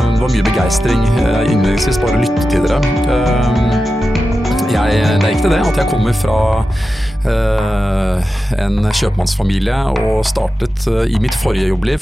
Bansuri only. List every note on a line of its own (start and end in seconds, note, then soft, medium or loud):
0.88 0.95 C4 medium
1.18 1.79 D4 loud
1.78 2.07 F#4 loud
2.07 3.22 D4 loud
3.26 4.17 A3 medium
4.15 4.46 A#3 medium
4.45 4.76 C4 medium
4.75 4.80 D#4 medium
4.79 5.64 D4 medium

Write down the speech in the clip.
var mye begeistring innledningsvis, bare å lytte til dere. Jeg, det er ikke det, at jeg kommer fra uh, en kjøpmannsfamilie og startet uh, i mitt forrige jobbliv,